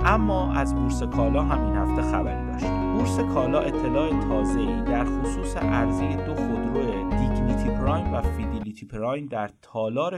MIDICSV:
0, 0, Header, 1, 5, 480
1, 0, Start_track
1, 0, Tempo, 749064
1, 1678, Time_signature, 4, 2, 24, 8
1, 5533, End_track
2, 0, Start_track
2, 0, Title_t, "Five-string banjo"
2, 0, Program_c, 0, 105
2, 1679, Note_on_c, 0, 56, 83
2, 1803, Note_on_c, 0, 66, 47
2, 1918, Note_on_c, 0, 61, 55
2, 2041, Note_on_c, 0, 70, 62
2, 2148, Note_off_c, 0, 61, 0
2, 2156, Note_on_c, 0, 61, 57
2, 2279, Note_off_c, 0, 66, 0
2, 2282, Note_on_c, 0, 66, 50
2, 2388, Note_off_c, 0, 70, 0
2, 2396, Note_on_c, 0, 70, 65
2, 2514, Note_off_c, 0, 61, 0
2, 2521, Note_on_c, 0, 61, 46
2, 2630, Note_off_c, 0, 56, 0
2, 2638, Note_on_c, 0, 56, 72
2, 2757, Note_off_c, 0, 66, 0
2, 2760, Note_on_c, 0, 66, 59
2, 2869, Note_off_c, 0, 61, 0
2, 2877, Note_on_c, 0, 61, 57
2, 2987, Note_off_c, 0, 70, 0
2, 2995, Note_on_c, 0, 70, 55
2, 3107, Note_off_c, 0, 61, 0
2, 3115, Note_on_c, 0, 61, 62
2, 3239, Note_off_c, 0, 66, 0
2, 3242, Note_on_c, 0, 66, 51
2, 3350, Note_off_c, 0, 70, 0
2, 3358, Note_on_c, 0, 70, 56
2, 3471, Note_off_c, 0, 61, 0
2, 3479, Note_on_c, 0, 61, 56
2, 3590, Note_off_c, 0, 56, 0
2, 3598, Note_on_c, 0, 56, 80
2, 3711, Note_off_c, 0, 66, 0
2, 3718, Note_on_c, 0, 66, 49
2, 3831, Note_off_c, 0, 61, 0
2, 3839, Note_on_c, 0, 61, 57
2, 3953, Note_off_c, 0, 70, 0
2, 3961, Note_on_c, 0, 70, 62
2, 4076, Note_off_c, 0, 61, 0
2, 4083, Note_on_c, 0, 61, 63
2, 4198, Note_off_c, 0, 66, 0
2, 4205, Note_on_c, 0, 66, 51
2, 4318, Note_off_c, 0, 70, 0
2, 4326, Note_on_c, 0, 70, 59
2, 4430, Note_off_c, 0, 61, 0
2, 4438, Note_on_c, 0, 61, 47
2, 4553, Note_off_c, 0, 56, 0
2, 4561, Note_on_c, 0, 56, 74
2, 4674, Note_off_c, 0, 66, 0
2, 4682, Note_on_c, 0, 66, 59
2, 4794, Note_off_c, 0, 61, 0
2, 4801, Note_on_c, 0, 61, 56
2, 4911, Note_off_c, 0, 70, 0
2, 4919, Note_on_c, 0, 70, 58
2, 5034, Note_off_c, 0, 61, 0
2, 5041, Note_on_c, 0, 61, 60
2, 5153, Note_off_c, 0, 66, 0
2, 5161, Note_on_c, 0, 66, 55
2, 5273, Note_off_c, 0, 70, 0
2, 5281, Note_on_c, 0, 70, 54
2, 5392, Note_off_c, 0, 61, 0
2, 5400, Note_on_c, 0, 61, 51
2, 5533, Note_off_c, 0, 56, 0
2, 5533, Note_off_c, 0, 61, 0
2, 5533, Note_off_c, 0, 66, 0
2, 5533, Note_off_c, 0, 70, 0
2, 5533, End_track
3, 0, Start_track
3, 0, Title_t, "Steel-string acoustic guitar"
3, 0, Program_c, 1, 25
3, 0, Note_on_c, 1, 47, 57
3, 0, Note_on_c, 1, 63, 51
3, 0, Note_on_c, 1, 66, 65
3, 8, Note_on_c, 1, 59, 51
3, 243, Note_off_c, 1, 63, 0
3, 250, Note_on_c, 1, 63, 47
3, 489, Note_on_c, 1, 71, 54
3, 725, Note_off_c, 1, 66, 0
3, 728, Note_on_c, 1, 66, 61
3, 964, Note_off_c, 1, 63, 0
3, 973, Note_on_c, 1, 63, 55
3, 1208, Note_off_c, 1, 66, 0
3, 1211, Note_on_c, 1, 66, 57
3, 1442, Note_off_c, 1, 59, 0
3, 1453, Note_on_c, 1, 59, 55
3, 1654, Note_off_c, 1, 71, 0
3, 1656, Note_off_c, 1, 59, 0
3, 1656, Note_off_c, 1, 63, 0
3, 1681, Note_on_c, 1, 42, 66
3, 1682, Note_off_c, 1, 47, 0
3, 1690, Note_on_c, 1, 70, 67
3, 1928, Note_on_c, 1, 58, 55
3, 2175, Note_on_c, 1, 61, 51
3, 2410, Note_off_c, 1, 70, 0
3, 2413, Note_on_c, 1, 70, 60
3, 2646, Note_off_c, 1, 66, 0
3, 2648, Note_on_c, 1, 68, 61
3, 2886, Note_off_c, 1, 61, 0
3, 2893, Note_on_c, 1, 61, 54
3, 3121, Note_off_c, 1, 68, 0
3, 3129, Note_on_c, 1, 68, 57
3, 3363, Note_off_c, 1, 58, 0
3, 3370, Note_on_c, 1, 58, 56
3, 3575, Note_off_c, 1, 58, 0
3, 3575, Note_off_c, 1, 68, 0
3, 3577, Note_off_c, 1, 61, 0
3, 3577, Note_off_c, 1, 70, 0
3, 3598, Note_off_c, 1, 42, 0
3, 3604, Note_on_c, 1, 42, 66
3, 3608, Note_on_c, 1, 70, 60
3, 3844, Note_on_c, 1, 58, 60
3, 4084, Note_on_c, 1, 61, 53
3, 4315, Note_off_c, 1, 70, 0
3, 4323, Note_on_c, 1, 70, 52
3, 4564, Note_on_c, 1, 68, 62
3, 4797, Note_off_c, 1, 61, 0
3, 4805, Note_on_c, 1, 61, 56
3, 5038, Note_off_c, 1, 68, 0
3, 5046, Note_on_c, 1, 68, 51
3, 5274, Note_off_c, 1, 58, 0
3, 5281, Note_on_c, 1, 58, 55
3, 5492, Note_off_c, 1, 58, 0
3, 5493, Note_off_c, 1, 70, 0
3, 5494, Note_off_c, 1, 61, 0
3, 5494, Note_off_c, 1, 68, 0
3, 5523, Note_off_c, 1, 42, 0
3, 5533, End_track
4, 0, Start_track
4, 0, Title_t, "Bass clarinet"
4, 0, Program_c, 2, 71
4, 0, Note_on_c, 2, 66, 99
4, 122, Note_on_c, 2, 63, 84
4, 132, Note_off_c, 2, 66, 0
4, 244, Note_on_c, 2, 61, 87
4, 254, Note_off_c, 2, 63, 0
4, 599, Note_on_c, 2, 59, 76
4, 609, Note_off_c, 2, 61, 0
4, 718, Note_off_c, 2, 59, 0
4, 722, Note_on_c, 2, 61, 92
4, 956, Note_on_c, 2, 63, 93
4, 966, Note_off_c, 2, 61, 0
4, 1433, Note_on_c, 2, 59, 76
4, 1442, Note_off_c, 2, 63, 0
4, 1665, Note_on_c, 2, 61, 85
4, 1675, Note_off_c, 2, 59, 0
4, 2151, Note_on_c, 2, 64, 92
4, 2161, Note_off_c, 2, 61, 0
4, 2387, Note_on_c, 2, 63, 86
4, 2397, Note_off_c, 2, 64, 0
4, 2620, Note_off_c, 2, 63, 0
4, 2624, Note_on_c, 2, 61, 95
4, 2684, Note_on_c, 2, 63, 69
4, 2694, Note_off_c, 2, 61, 0
4, 2713, Note_on_c, 2, 61, 87
4, 2723, Note_off_c, 2, 63, 0
4, 2986, Note_on_c, 2, 58, 75
4, 2995, Note_off_c, 2, 61, 0
4, 3107, Note_off_c, 2, 58, 0
4, 3111, Note_on_c, 2, 61, 80
4, 3449, Note_off_c, 2, 61, 0
4, 3593, Note_on_c, 2, 61, 90
4, 3930, Note_off_c, 2, 61, 0
4, 4077, Note_on_c, 2, 58, 75
4, 4439, Note_on_c, 2, 61, 74
4, 4448, Note_off_c, 2, 58, 0
4, 4554, Note_on_c, 2, 56, 73
4, 4563, Note_off_c, 2, 61, 0
4, 5277, Note_off_c, 2, 56, 0
4, 5533, End_track
5, 0, Start_track
5, 0, Title_t, "Upright bass"
5, 0, Program_c, 3, 32
5, 3, Note_on_c, 3, 35, 86
5, 694, Note_off_c, 3, 35, 0
5, 717, Note_on_c, 3, 35, 81
5, 1652, Note_off_c, 3, 35, 0
5, 1681, Note_on_c, 3, 30, 79
5, 1907, Note_off_c, 3, 30, 0
5, 1919, Note_on_c, 3, 30, 88
5, 2613, Note_off_c, 3, 30, 0
5, 2634, Note_on_c, 3, 30, 82
5, 3570, Note_off_c, 3, 30, 0
5, 3594, Note_on_c, 3, 30, 85
5, 3824, Note_off_c, 3, 30, 0
5, 3831, Note_on_c, 3, 30, 85
5, 4529, Note_off_c, 3, 30, 0
5, 4556, Note_on_c, 3, 30, 78
5, 5013, Note_off_c, 3, 30, 0
5, 5038, Note_on_c, 3, 42, 65
5, 5146, Note_off_c, 3, 42, 0
5, 5160, Note_on_c, 3, 40, 72
5, 5267, Note_off_c, 3, 40, 0
5, 5278, Note_on_c, 3, 39, 73
5, 5387, Note_off_c, 3, 39, 0
5, 5397, Note_on_c, 3, 37, 72
5, 5506, Note_off_c, 3, 37, 0
5, 5533, End_track
0, 0, End_of_file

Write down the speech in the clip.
اما از بورس کالا هم این هفته خبری داشتیم. بورس کالا اطلاعیه‌ای در خصوص عرضه دو خودرو دیگنیتی پرایم و فیدلیتی پرایم در تالار